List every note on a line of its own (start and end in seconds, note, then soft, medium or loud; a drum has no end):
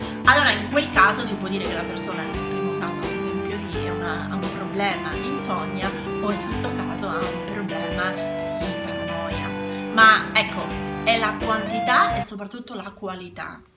0.00 0.16 A2 loud
0.00 0.20 D3 medium
0.00 0.20 A3 loud
0.00 0.23 E4 medium
0.00 0.23 F#4 medium
0.00 0.24 B4 medium
0.00 snare medium
0.25 0.95 F#1 medium
0.25 0.67 D3 medium
0.25 0.67 B3 loud
0.25 kick medium
0.25 snare medium
0.48 snare medium
0.71 0.92 D3 medium
0.71 0.92 B3 medium
0.94 1.56 G1 medium
0.94 1.60 G2 medium
0.94 1.60 D3 medium
0.94 1.37 B3 medium
0.94 1.37 F4 medium
0.94 1.38 A4 medium
0.94 kick loud
0.94 snare soft
0.94 ride medium
1.41 ride medium
1.52 1.97 B3 medium
1.52 1.97 F4 medium
1.52 1.98 A4 medium
1.64 2.25 D2 medium
1.64 2.06 G2 medium
1.64 2.06 E3 medium
1.64 2.32 A#4 medium
1.64 snare loud
1.64 ride medium
2.11 2.31 G2 medium
2.11 2.32 E3 medium
2.11 ride medium
2.23 3.01 B3 medium
2.23 3.02 F4 medium
2.23 3.02 G4 medium
2.33 2.94 D2 medium
2.33 2.99 G2 medium
2.33 2.99 D3 medium
2.33 2.79 G4 medium
2.33 kick loud
2.33 ride medium
2.81 3.04 F4 medium
2.81 ride medium
3.03 3.64 F2 medium
3.03 3.45 G2 medium
3.03 3.46 E3 medium
3.03 3.49 G4 loud
3.03 kick medium
3.03 snare loud
3.03 ride medium
3.50 3.71 G2 medium
3.50 3.71 E3 medium
3.50 snare soft
3.50 ride medium
3.72 4.34 G1 medium
3.72 4.38 G2 medium
3.72 4.38 D3 medium
3.72 4.15 B3 medium
3.72 4.16 F4 medium
3.72 4.16 A4 loud
3.72 kick loud
3.72 ride medium
4.20 ride medium
4.31 4.76 B3 medium
4.31 4.76 F4 medium
4.31 4.77 G4 medium
4.42 5.04 D2 medium
4.42 4.85 G2 medium
4.42 4.85 E3 medium
4.42 snare loud
4.42 ride medium
4.90 5.10 G2 medium
4.90 5.10 E3 medium
4.90 5.13 F4 medium
4.90 ride medium
5.01 5.80 B3 medium
5.01 5.80 F4 medium
5.01 5.81 G4 medium
5.12 5.73 D2 medium
5.12 5.77 G2 medium
5.12 5.77 D3 medium
5.12 5.36 G4 medium
5.12 kick loud
5.12 snare soft
5.12 ride medium
5.39 6.05 A#4 medium
5.59 snare soft
5.59 ride medium
5.81 6.43 D2 medium
5.81 6.24 G2 medium
5.81 6.24 E3 medium
5.81 kick medium
5.81 snare loud
5.81 ride medium
6.06 6.28 G4 medium
6.28 6.49 G2 medium
6.28 6.50 E3 medium
6.28 6.52 F4 medium
6.28 ride medium
6.51 7.13 G1 medium
6.51 7.17 G2 medium
6.51 7.17 D3 medium
6.51 6.94 B3 medium
6.51 6.98 B3 medium
6.51 6.95 F4 medium
6.51 6.95 A4 medium
6.51 kick loud
6.51 snare soft
6.51 ride medium
6.98 ride medium
7.10 7.54 B3 medium
7.10 7.55 F4 medium
7.10 7.56 B4 loud
7.21 7.83 D2 medium
7.21 7.64 G2 medium
7.21 7.64 E3 medium
7.21 snare loud
7.21 ride medium
7.68 7.89 G2 medium
7.68 7.89 E3 medium
7.68 8.15 D5 medium
7.68 ride medium
7.80 8.59 B3 medium
7.80 8.59 F4 medium
7.80 8.60 B4 medium
7.91 8.52 D2 medium
7.91 8.56 G2 medium
7.91 8.57 D3 loud
7.91 kick loud
7.91 ride medium
8.18 8.61 E5 medium
8.38 snare soft
8.38 ride medium
8.60 9.22 F2 medium
8.60 9.03 G2 medium
8.60 9.03 E3 medium
8.60 kick medium
8.60 snare loud
8.60 ride medium
8.65 8.86 D5 medium
8.88 9.31 D5 medium
9.07 9.28 G2 medium
9.07 9.29 E3 medium
9.07 ride medium
9.30 9.92 G1 medium
9.30 9.96 G2 medium
9.30 9.96 D3 medium
9.30 9.73 B3 medium
9.30 9.73 F4 medium
9.30 9.74 B4 medium
9.30 kick loud
9.30 snare soft
9.30 ride medium
9.35 10.01 B4 loud
9.78 ride medium
9.88 10.33 B3 medium
9.88 10.34 F4 medium
9.88 10.34 G4 medium
10.00 10.61 D2 medium
10.00 10.43 G2 medium
10.00 10.43 E3 medium
10.00 snare loud
10.00 ride medium
10.47 10.68 G2 medium
10.47 10.68 E3 medium
10.47 ride medium
10.59 11.38 B3 medium
10.59 11.38 F4 medium
10.59 11.39 G4 loud
10.70 11.31 D2 loud
10.70 11.35 G2 medium
10.70 11.36 D3 medium
10.70 kick loud
10.70 snare soft
10.70 ride medium
11.17 ride medium
11.40 12.01 D2 medium
11.40 11.82 G2 medium
11.40 11.82 E3 medium
11.40 11.64 D5 loud
11.40 kick medium
11.40 snare loud
11.40 ride medium
11.66 12.24 F5 loud
11.86 12.07 G2 medium
11.86 12.07 E3 medium
11.86 snare soft
11.86 ride medium
12.09 12.24 C2 medium
12.09 12.24 C3 medium
12.09 12.24 G3 loud
12.09 12.24 D4 medium
12.09 12.24 E4 medium
12.09 12.24 A#4 medium
12.09 kick loud
12.09 snare soft
12.09 ride medium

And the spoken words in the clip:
Allora, in quel caso si può dire che la persona, nel primo caso, ha un esempio di una, ha un problema di insonnia o in questo caso ha un problema di paranoia. Ma ecco, è la quantità e soprattutto la qualità